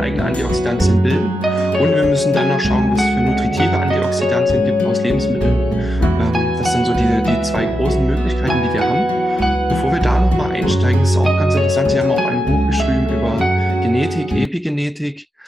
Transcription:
Already playing: upright bass C#2, steel-string acoustic guitar E3 F#3 B3 F#4 B4, nylon-string guitar E3 B3 E4 F#4, reed electric piano B3 E4 F#4 B4, electric slide guitar B4
0.18 upright bass B1, reed electric piano B3 E4 F#4 E5, steel-string acoustic guitar E4, nylon-string guitar E4
0.34 steel-string acoustic guitar F#4
0.49 upright bass E2, steel-string acoustic guitar F#3, nylon-string guitar F#4
0.78 upright bass F#2, steel-string acoustic guitar F#3, nylon-string guitar F#3, reed electric piano A3 F#4 G#4
0.82 reed electric piano C#5
1.10 steel-string acoustic guitar F#3, nylon-string guitar F#3 G#4
1.41 nylon-string guitar B3, steel-string acoustic guitar F#4, electric slide guitar D#5
1.57 nylon-string guitar C#4
1.72 steel-string acoustic guitar A3, nylon-string guitar G#4, electric slide guitar C#5
2.03 upright bass D#2, nylon-string guitar C#4, steel-string acoustic guitar G#4
2.34 steel-string acoustic guitar F#3, nylon-string guitar A3, electric slide guitar G#5
2.64 upright bass C#2, nylon-string guitar C#4, steel-string acoustic guitar F#4
2.95 steel-string acoustic guitar A3, nylon-string guitar G#4, electric slide guitar F#5
3.24 steel-string acoustic guitar C#4, reed electric piano F#4 G#4 A4 D#5
3.56 upright bass F#2, nylon-string guitar F#3 G#4, steel-string acoustic guitar F#3, electric slide guitar F#5
3.87 nylon-string guitar B3, steel-string acoustic guitar F#4, electric slide guitar D#5
4.02 nylon-string guitar C#4
4.18 nylon-string guitar G#4, electric slide guitar C#5
4.49 upright bass G#2, nylon-string guitar C#4, steel-string acoustic guitar G#4
4.80 steel-string acoustic guitar F#3
5.09 upright bass C#2, reed electric piano A3 F#4 G#4 C#5, nylon-string guitar C#4, steel-string acoustic guitar F#4
5.41 upright bass B1, steel-string acoustic guitar A3, nylon-string guitar G#4
5.71 upright bass B1, nylon-string guitar A3, steel-string acoustic guitar C#4
6.00 upright bass E2, nylon-string guitar E3 F#4, steel-string acoustic guitar E3, reed electric piano B3 E4 F#4
6.04 reed electric piano E5
6.33 nylon-string guitar E4, steel-string acoustic guitar F#4, electric slide guitar G#5
6.63 steel-string acoustic guitar F#3, nylon-string guitar F#4, electric slide guitar F#5
6.94 upright bass C#2, nylon-string guitar E4, steel-string acoustic guitar B4
7.24 steel-string acoustic guitar E3, nylon-string guitar B3, electric slide guitar E5
7.55 upright bass B1, nylon-string guitar E4, steel-string acoustic guitar F#4
7.85 steel-string acoustic guitar F#3, nylon-string guitar F#4
8.17 steel-string acoustic guitar B3, nylon-string guitar B3
8.45 upright bass E2, steel-string acoustic guitar E3, nylon-string guitar E3 F#4, reed electric piano B3 E4 F#4 E5
8.50 electric slide guitar G#5
8.78 nylon-string guitar E4, steel-string acoustic guitar F#4, electric slide guitar F#5
9.09 steel-string acoustic guitar F#3, nylon-string guitar F#4
9.38 upright bass C#2, nylon-string guitar E4, steel-string acoustic guitar B4, electric slide guitar F#5
9.70 steel-string acoustic guitar E3, nylon-string guitar B3
10.01 upright bass B1, nylon-string guitar E4, steel-string acoustic guitar F#4
10.31 upright bass E2, steel-string acoustic guitar F#3, nylon-string guitar F#4
10.61 upright bass F#2, steel-string acoustic guitar F#3, nylon-string guitar F#3, reed electric piano A3 F#4 G#4 C5
10.71 reed electric piano C#5
10.93 steel-string acoustic guitar F#3, nylon-string guitar F#3 G#4
11.24 nylon-string guitar C#4, steel-string acoustic guitar F#4, electric slide guitar D#5
11.54 steel-string acoustic guitar A3, nylon-string guitar G#4, electric slide guitar C#5
11.85 upright bass D#2, nylon-string guitar B3, steel-string acoustic guitar G#4
12.01 nylon-string guitar C#4
12.16 steel-string acoustic guitar F#3, nylon-string guitar A3, electric slide guitar G#5
12.47 upright bass C#2, nylon-string guitar C#4, steel-string acoustic guitar F#4
12.77 steel-string acoustic guitar A3, nylon-string guitar G#4, electric slide guitar E5
13.07 steel-string acoustic guitar C#4, reed electric piano F#4 G#4 A4 C#5
13.38 upright bass F#2, steel-string acoustic guitar F#3, nylon-string guitar F#3 G#4, electric slide guitar F#5
13.70 nylon-string guitar C#4, steel-string acoustic guitar F#4
14.01 nylon-string guitar G#4
14.30 upright bass G#2, nylon-string guitar C#4, steel-string acoustic guitar G#4

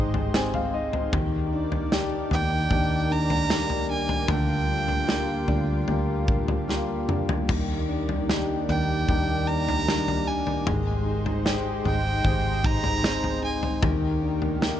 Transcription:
Already playing: fingered electric bass G#1, grand piano G#3 G4 G#4 C5, analog synth pad G#3 D#4 C5, steel-string acoustic guitar G#3 D#4 G4
0.14 floor tom
0.34 steel-string acoustic guitar C4, grand piano G4 G#4 C5 G#5, snare
0.54 grand piano F5, floor tom
0.74 steel-string acoustic guitar D#4, grand piano D#5
0.93 floor tom
1.13 fingered electric bass D#2, steel-string acoustic guitar D#3 G4, grand piano D#3, analog synth pad D#3 A#3 D5, kick, floor tom
1.53 steel-string acoustic guitar D4
1.72 floor tom
1.91 grand piano D4 D#4 G4, steel-string acoustic guitar G4, snare
2.31 fingered electric bass D#2, steel-string acoustic guitar D4, violin G5, floor tom
2.70 fingered electric bass D#2, grand piano D4 D#4 G4, kick, floor tom
3.11 steel-string acoustic guitar D4, violin A#5
3.30 floor tom
3.50 grand piano G3 D4 D#4, steel-string acoustic guitar A#3, snare
3.70 floor tom
3.89 steel-string acoustic guitar D4, violin G#5
4.09 floor tom
4.28 fingered electric bass D2, grand piano D3, steel-string acoustic guitar D3 F4, analog synth pad G3 F4, violin G5, floor tom
4.69 steel-string acoustic guitar D4
4.88 floor tom
5.08 grand piano A#3 F4 G4, steel-string acoustic guitar F4, snare
5.48 fingered electric bass D2, steel-string acoustic guitar D4, floor tom
5.88 fingered electric bass D2, grand piano A#3 F4 G4, steel-string acoustic guitar F4, floor tom
6.28 steel-string acoustic guitar D4, kick
6.48 floor tom
6.68 steel-string acoustic guitar A#3, grand piano A#3 F4 G4, snare
7.08 steel-string acoustic guitar D4, mid tom
7.29 floor tom
7.49 fingered electric bass D#2, steel-string acoustic guitar D#3 G4, grand piano D#3, analog synth pad D#3 A#3 D5, kick, floor tom, crash
7.89 steel-string acoustic guitar D4
8.09 floor tom
8.29 grand piano D4 D#4 G4, steel-string acoustic guitar G4, snare
8.69 fingered electric bass D#2, steel-string acoustic guitar D4, violin G5, floor tom
9.08 fingered electric bass D#2, grand piano D4 D#4 G4, kick, floor tom
9.47 steel-string acoustic guitar D4, violin A#5
9.69 floor tom
9.88 grand piano G3 D4 D#4, steel-string acoustic guitar A#3, snare
10.08 floor tom
10.28 steel-string acoustic guitar D4, violin G#5
10.47 floor tom
10.66 fingered electric bass G#1, analog synth pad G#3 D#4 C5, steel-string acoustic guitar G#3 G4, grand piano G#3, floor tom
11.06 steel-string acoustic guitar D#4
11.26 floor tom
11.45 grand piano G4 G#4 C5, steel-string acoustic guitar G4, snare
11.85 fingered electric bass G#1, steel-string acoustic guitar D#4, violin G5, floor tom
12.24 fingered electric bass G#1, grand piano G4 G#4 C5, kick, floor tom
12.64 steel-string acoustic guitar D#4, violin A#5, kick
12.84 floor tom
13.03 steel-string acoustic guitar C4, grand piano D#4 G#4 C5, snare
13.24 floor tom
13.43 steel-string acoustic guitar D#4, violin G#5
13.63 floor tom
13.82 fingered electric bass D#2, analog synth pad D#3 A#3 G4, steel-string acoustic guitar D#3 G4, grand piano D#3, kick, floor tom
14.22 steel-string acoustic guitar D4
14.42 floor tom
14.61 grand piano A#3 D#4 G4, steel-string acoustic guitar G4, snare

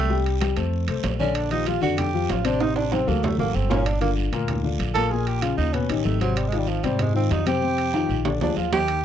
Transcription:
Already playing: upright bass C2, tenor saxophone A3
0.10 grand piano G3 G4 G5, high conga, long guiro
0.26 high conga, high timbale
0.41 grand piano G3 G4 G5, high conga, high timbale, low timbale, short guiro
0.56 upright bass F2, grand piano A3 A4 C5, high timbale, short guiro
0.73 high conga, long guiro
0.88 upright bass C2, grand piano A3 A4 C5, high conga, high timbale
1.03 upright bass A#1, high conga, high timbale, low timbale, short guiro
1.20 grand piano D3 D4 D5, tenor saxophone C#4, high conga, short guiro
1.35 tenor saxophone D4, high conga, high timbale, long guiro
1.51 grand piano F3 F4 G4, tenor saxophone D#4, high conga, high timbale
1.66 grand piano F3 F4 G4, tenor saxophone F4, high conga, high timbale, low timbale, short guiro
1.81 upright bass F2, grand piano D3 D4 D5, tenor saxophone F#4, short guiro
1.97 tenor saxophone G4, high conga, low conga, high timbale, long guiro
2.14 grand piano F3 F4 G4, high conga
2.29 upright bass A1, tenor saxophone F4, high conga, high timbale, low timbale, short guiro
2.45 grand piano C3 C4 C5, tenor saxophone D4, high timbale, short guiro
2.60 grand piano C3 C4 C5, tenor saxophone D#4, high conga, high timbale, long guiro
2.76 tenor saxophone D4, high conga, high timbale
2.91 grand piano C3 C4 C5, tenor saxophone C4, high conga, high timbale, short guiro
3.07 upright bass D2, grand piano F#3 F#4 A4, tenor saxophone A#3, high conga, short guiro
3.23 tenor saxophone A3, low conga, low timbale, long guiro
3.38 upright bass A1, grand piano F#3 F#4 A4, tenor saxophone A#3, low conga
3.54 upright bass G1, tenor saxophone C4, short guiro
3.69 grand piano A#2 A#3 A#4, tenor saxophone C#4, low conga, low timbale, short guiro
3.86 tenor saxophone D4, high conga, high timbale, long guiro
4.01 grand piano D3 D4 F4, tenor saxophone A#3, high conga, high timbale
4.16 high conga, short guiro
4.32 upright bass D2, grand piano A#2 A#3 A#4, high conga, high timbale, short guiro
4.48 high conga, low conga, high timbale, long guiro
4.63 grand piano D3 D4 F4, high conga, low conga
4.79 upright bass A#1, high conga, high timbale, short guiro
4.94 grand piano A#2 A#3 A#4, tenor saxophone A4, high conga, high timbale, short guiro
5.10 grand piano A#2 A#3 A#4, tenor saxophone G#4, high conga, long guiro
5.27 tenor saxophone G4, high conga, high timbale
5.42 grand piano C#3 C#4 F4, tenor saxophone F4, high conga, high timbale, short guiro
5.57 upright bass D#2, tenor saxophone D#4, high conga, short guiro
5.73 grand piano B2 B3 B4, tenor saxophone C#4, high conga, high timbale, long guiro
5.89 upright bass A1, grand piano D#3 D#4 G4, high conga, high timbale
6.04 upright bass G#1, tenor saxophone A3, high conga, short guiro
6.20 grand piano C3 C4 C5, tenor saxophone F#3, high conga, high timbale, short guiro
6.36 tenor saxophone G3, high conga, high timbale, long guiro
6.48 tenor saxophone G#3
6.52 grand piano D#3 D#4 F4, high conga, high timbale
6.57 tenor saxophone G3
6.67 tenor saxophone F3, high conga, short guiro
6.83 upright bass G#2, grand piano C3 C4 C5, tenor saxophone G3, high conga, high timbale, short guiro
6.99 tenor saxophone G#3, high conga, low conga, high timbale, long guiro
7.14 grand piano D#3 D#4 F4, tenor saxophone C4, high conga
7.30 upright bass F2, tenor saxophone D#4, high conga, high timbale, low timbale, short guiro
7.46 grand piano C3 C4 C5, tenor saxophone G4, high conga, high timbale, short guiro
7.62 grand piano C3 C4 C5, high conga, long guiro
7.78 high conga, high timbale
7.93 grand piano D#3 D#4 F4, high conga, high timbale, short guiro
8.09 upright bass A#1, high conga, short guiro
8.25 grand piano D3 D4 D5, high conga, low timbale, long guiro
8.41 upright bass D2, grand piano F3 F4 G#4, tenor saxophone D4, high conga, low timbale
8.56 upright bass D#2, tenor saxophone F4, high conga, short guiro
8.72 grand piano D#3 D#4 D#5, tenor saxophone G4, high conga, low timbale, short guiro
8.88 high timbale, long guiro

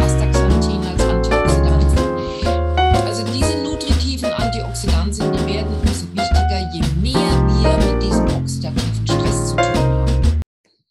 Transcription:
Already playing: grand piano D#4 F#4 A#4 D#5
0.00 upright bass C2, hi-hat pedal
0.34 grand piano C#4 F#4 A#4 C#5, snare
0.48 upright bass D2, grand piano E3 A3 D4 F#4, brush sweep, snare
0.82 snare
0.96 upright bass A1, grand piano A4 C5, snare, hi-hat pedal
1.00 grand piano C4 F#4
1.31 grand piano D4 F#4 A4 D5, snare
1.45 upright bass C#2, grand piano C#3 D#3 G#3 F4 C#5, brush sweep, snare
1.49 grand piano C#4 G#4
1.93 upright bass F2, grand piano F4 G#4 C5, snare, hi-hat pedal
1.98 grand piano C4
2.26 muted upright bass stroke
2.42 upright bass D#2, grand piano F4 F5, brush sweep, snare
2.46 grand piano C5 C#5
2.77 grand piano F#4 F#5
2.91 upright bass G#2, grand piano C5 C#5 F5, snare, hi-hat pedal
2.95 grand piano F4
3.26 snare
3.41 upright bass F2, grand piano D#4 G#4 B4 D#5, brush sweep, snare
3.72 muted upright bass stroke
3.89 upright bass D#2, snare, hi-hat pedal
4.23 grand piano D#5, snare
4.38 upright bass A#1, grand piano F5, brush sweep, snare
4.86 upright bass D2, snare, hi-hat pedal
5.19 grand piano D#3 G#3 C#4 F#4, muted upright bass stroke, snare
5.34 upright bass D#2, brush sweep, snare
5.83 upright bass F2, snare, hi-hat pedal
6.17 grand piano F5, snare
6.31 upright bass D#2, grand piano F5, brush sweep, snare
6.36 grand piano F#5
6.80 upright bass C#2, snare, hi-hat pedal
7.13 grand piano F3 A#3 D#4 G4, muted upright bass stroke, snare
7.29 upright bass C2, brush sweep, snare
7.64 grand piano D#4 A#4 C5 D#5
7.78 upright bass A#1, grand piano A#4, snare, hi-hat pedal
7.82 grand piano D4 G4 D5
8.11 grand piano F3 A3 C4 D#4
8.27 upright bass F1, brush sweep, snare
8.76 upright bass A1, snare, hi-hat pedal
9.09 grand piano D#3 G#3 C#4 F4, snare
9.24 upright bass A#1, brush sweep, snare
9.58 grand piano F4 C5 C#5 F5
9.74 upright bass C2, grand piano D#4 A#4 C5 D#5, snare, hi-hat pedal
10.06 snare
10.22 upright bass D#2, brush sweep, snare

